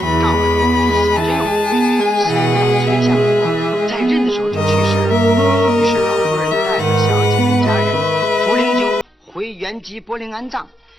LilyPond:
<<
  \new Staff \with { instrumentName = "Violin" } { \time 4/4 \key e \major \tempo 4 = 53 b''4 a''8. gis''16 fis''8 e''4 r8 | dis''8 e''8 dis''8. e''16 fis''8. e''4~ e''16 | }
  \new Staff \with { instrumentName = "Violin" } { \time 4/4 \key e \major gis'1 | ais'2 b'2 | }
  \new Staff \with { instrumentName = "Viola" } { \clef bass \time 4/4 \key e \major e16 gis16 b16 gis16 e16 gis16 b16 gis16 e16 gis16 b16 gis16 e16 gis16 b16 gis16 | dis16 g16 ais16 cis'16 ais16 g16 dis16 g16 dis16 gis16 b16 gis16 dis16 gis16 b16 gis16 | }
  \new Staff \with { instrumentName = "Cello" } { \clef bass \time 4/4 \key e \major e,4 r4 b,4 r4 | g,4 r4 gis,4 r4 | }
>>